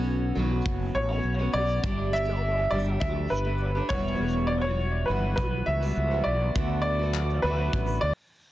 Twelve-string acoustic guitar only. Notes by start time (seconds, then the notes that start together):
Already playing: B3 C#4 F#4
0.35 F#3 B3 C#4 F#4
1.09 B3 C#4 F#4
1.39 B3 C#4 F#4
1.83 G3 A3 D4 G4
2.27 A3 D4 G4
2.71 G3 A3 D4 G4
3.45 A3 D4 G4
3.75 A3 D4 G4
3.90 E2 B2 E3 G3 B3 F#4
4.63 E3 G3 B3 F#4
5.08 E3 G3 B3 F#4
5.81 E3 G3 B3 F#4
6.11 E3 G3 B3 F#4
6.55 D3 A3 B3 F#4
6.99 A3 B3 F#4
7.43 D3 A3 B3 F#4